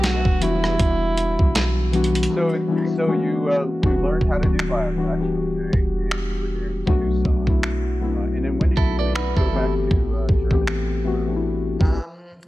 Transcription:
Already playing: 808-style bass B1, synth keys F#3 A3 B3 D4 F#4
0.04 alto saxophone F#4, snare, closed hi-hat
0.25 808-style bass E1, kick
0.40 synth keys E3 G3 B3 D4 F#4, alto saxophone E4, closed hi-hat
0.64 cross-stick
0.79 808-style bass E1, kick, closed hi-hat
1.18 closed hi-hat
1.39 808-style bass B1, kick
1.55 snare, closed hi-hat
1.92 synth keys E3 G3 B3 D4 F#4, closed hi-hat
2.04 closed hi-hat
2.15 closed hi-hat
2.23 closed hi-hat
2.68 synth keys E3 G3 B3 D4 E4
3.06 synth keys E3 G#3 A3 C#4 F#4
3.14 synth keys A#3
3.82 808-style bass E1, synth keys E3 G3 B3 D4 F#4, kick
4.21 808-style bass D1, kick
4.42 synth keys E3 G3 B3 D4 F#4, kick
4.59 finger snap
4.96 synth keys E3 G3 B3 D4 F#4
5.18 synth keys E3 G3 B3 D4 G4
5.73 808-style bass E1, kick
6.11 finger snap
6.86 808-style bass B1, synth keys F#3 A3 B3 D4 F#4, kick
7.25 808-style bass B1, kick
7.46 synth keys F#3 A3 B3 D4 E4, kick
7.63 finger snap
8.00 synth keys F#3 A3 B3 C4 E4
8.09 synth keys D4
8.61 808-style bass B1, kick
8.77 clean electric guitar E4 A4, synth keys E5, kick
8.99 clean electric guitar A4 D5, synth keys B4 D5
9.15 clean electric guitar F#4 B4, synth keys B4, finger snap
9.37 808-style bass G1, clean electric guitar E4 A4, synth keys F#4 A4, kick
9.52 synth keys E3 A3 B3 C4 G4
9.91 808-style bass A1, kick
10.29 808-style bass A1, kick
10.50 synth keys E3 A3 B3 C4 G4, kick
10.67 finger snap
11.04 synth keys E3 A3 B3 C4 F#4
11.26 synth keys E3 A3 B3 C4 D4
11.36 synth keys E4
11.81 808-style bass A1, kick

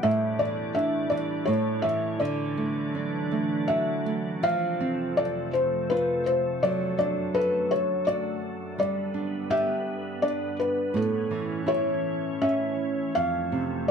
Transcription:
Already playing: ambient pad G3
0.03 nylon-string guitar A2, ambient pad A2 D4, felt piano E5
0.39 nylon-string guitar E3, felt piano D5
0.75 nylon-string guitar D4, felt piano E5
1.10 nylon-string guitar E3, felt piano D5
1.45 nylon-string guitar A2, ambient pad A2 C#4, felt piano C#5
1.82 nylon-string guitar E3, felt piano E5
2.20 nylon-string guitar D3, ambient pad E3 F#3 D4, felt piano D5
2.57 nylon-string guitar A3
2.95 nylon-string guitar D4
3.31 nylon-string guitar A3
3.68 nylon-string guitar F#4, felt piano E5
4.06 nylon-string guitar A3
4.43 ambient pad F2 C3 A3, nylon-string guitar F3, felt piano F5
4.81 nylon-string guitar C4
5.17 nylon-string guitar A4, felt piano D5
5.53 felt piano C5
5.90 nylon-string guitar F4, felt piano B4
6.26 felt piano C5
6.62 ambient pad F#2 D3, nylon-string guitar F#3, felt piano D5
6.99 nylon-string guitar D4, felt piano D5
7.34 nylon-string guitar A4, felt piano B4
7.71 felt piano C#5
8.07 nylon-string guitar F#4, felt piano D5
8.79 ambient pad G2 B3, nylon-string guitar G3, felt piano D5
9.14 nylon-string guitar D4
9.50 nylon-string guitar G4, felt piano E5
10.22 nylon-string guitar D4, felt piano D5
10.60 felt piano B4
10.94 nylon-string guitar A2, ambient pad A2 E3 C#4, felt piano A4
11.31 nylon-string guitar E3
11.66 nylon-string guitar E4, felt piano C#5
12.41 nylon-string guitar C#4, felt piano E5
13.15 nylon-string guitar F2, ambient pad F2 C3 A3, felt piano F5
13.52 nylon-string guitar C3

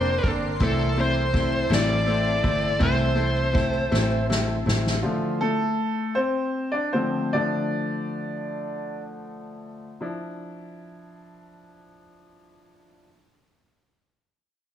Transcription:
Already playing: fingered electric bass F1, steel-string acoustic guitar F3 D4 A#4, grand piano A#3 C4 D4, ambient pad A#4 D5 C6, lead electric guitar C5
0.06 steel-string acoustic guitar C4
0.23 fingered electric bass G1, grand piano A#3 C4 D4, steel-string acoustic guitar D4, kick, ride
0.42 steel-string acoustic guitar A#4
0.60 fingered electric bass C2, steel-string acoustic guitar E3, grand piano A3 C4 E4, ambient pad A4 E5, lead electric guitar A4, kick, ride
0.78 steel-string acoustic guitar C4
0.97 grand piano A3 C4 E4, steel-string acoustic guitar A4
1.01 lead electric guitar C5
1.14 steel-string acoustic guitar C4
1.33 grand piano A3 C4 E4, steel-string acoustic guitar E4, kick, snare
1.52 steel-string acoustic guitar A4
1.70 fingered electric bass A1, steel-string acoustic guitar E3, grand piano A3 C4 E4, snare, ride
1.74 lead electric guitar D5
1.88 steel-string acoustic guitar C4
2.06 grand piano A3 C4 E4, steel-string acoustic guitar A4, ride
2.25 steel-string acoustic guitar C4
2.43 fingered electric bass G1, grand piano A3 C4 E4, steel-string acoustic guitar E4, kick, ride
2.61 steel-string acoustic guitar A4
2.79 fingered electric bass C2, steel-string acoustic guitar E3, grand piano A3 C4 E4, lead electric guitar C5, kick
2.99 steel-string acoustic guitar C4
3.15 grand piano A3 C4 E4, steel-string acoustic guitar A4, ride
3.37 steel-string acoustic guitar C4
3.53 grand piano A3 C4 E4, steel-string acoustic guitar E4, kick, snare
3.74 steel-string acoustic guitar A4
3.92 fingered electric bass A1, steel-string acoustic guitar E3, grand piano A3 C4 E4, snare
4.11 steel-string acoustic guitar C4
4.29 grand piano A3 C4 E4, steel-string acoustic guitar A4, snare
4.49 steel-string acoustic guitar C4
4.66 fingered electric bass A1, grand piano A3 C4 E4, steel-string acoustic guitar E4, snare
4.85 steel-string acoustic guitar A4, snare
5.02 grand piano D3 F3 A3 F4
5.41 grand piano A3 A4
6.15 grand piano C4 C5
6.72 grand piano D4 D5
6.93 grand piano D3 F3 A3 C4 C5
7.33 grand piano D3 F3 A3 D4 D5
10.01 grand piano F3 D4 E4

